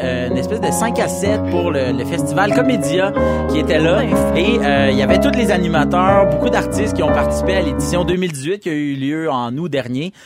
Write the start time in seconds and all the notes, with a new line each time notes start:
Already playing: F2 F3 B4 C#5
0.30 F#3 C#5
0.63 F3 G#5
0.94 C#5
1.25 F#2 C#5
1.56 A4
1.87 C#3
2.18 D3 C#5
2.50 C#3 E5
2.83 C#5
3.16 D#2 C5
3.48 C4 G#4
3.79 D#3
4.12 C#2 C#5
4.45 C#4 G#4
4.76 G#2
5.09 C#2 E5
5.41 A#4
5.75 C#3
6.08 B1 D5
6.41 D4 B4
6.73 F#2
7.08 D2 D5
7.43 D4 B4
7.78 D3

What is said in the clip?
euh, une espèce de 5 à 7 pour le, le festival Comédia qui était là. Et euh, il y avait tous les animateurs, beaucoup d'artistes qui ont participé à l'édition 2018 qui a eu lieu en août dernier.